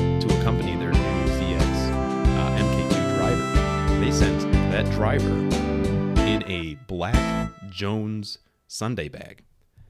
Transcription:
Already playing: F1 F2 C3 F3 A3 C4 F4 A4
0.00 C4
0.28 C2 F3 C4 F4 A4, snare, closed hi-hat
0.61 F1 A3 C4 F4 A4, closed hi-hat
0.67 B3 C4
0.73 D4 E4
0.78 F4 G4
0.84 A4 B4
0.90 C3 G3 C5 D5
0.94 C2 E3 C4 E4 G4 C5 E5, kick, closed hi-hat, tambourine
1.26 C4 E4 G4, kick, closed hi-hat, tambourine
1.59 C3 G3 C4 E4 G4 A4, kick, snare, closed hi-hat, tambourine
1.92 G4, closed hi-hat
2.09 snare
2.25 C2 G3 C4 E4 G4 C5, kick, closed hi-hat
2.57 C4 E4 G4 C5, closed hi-hat, tambourine
2.90 G2 C3 G3 C4 E4 G4 E5, snare, closed hi-hat, tambourine
3.22 A1 C4 E4 G4, closed hi-hat
3.55 D2 D3 G3 A3 D4 G4 A4 D5, kick, closed hi-hat, tambourine
3.88 G3 D4 A4, kick, closed hi-hat, tambourine
4.20 D3 G3 D4 A4, kick, snare, closed hi-hat, tambourine
4.38 snare
4.52 G1 G2 D3 G3 B3 D4 G4 B4 D5, kick, closed hi-hat, tambourine
4.70 snare
4.85 closed hi-hat, tambourine
5.18 G3 B3 D4 G4, snare, closed hi-hat, tambourine
5.51 D2 G2 D3 G3 B3 D4 G4, snare, closed hi-hat, tambourine
5.83 G#1 G3 B3 D4 G4, closed hi-hat
6.16 A1 A2 E3 C4 E4 A4 C5 E5, kick, snare, tambourine
7.13 A1 A2 E3 C4 E4 A4 E5, kick, crash, tambourine

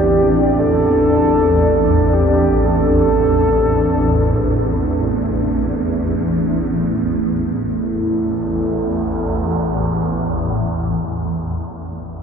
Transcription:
Already playing: A1 E2 C4 D4 G4 D5 A5
0.59 A4
2.14 G4
2.66 A4
6.77 A1 E2 A3
6.94 E4
7.06 A4

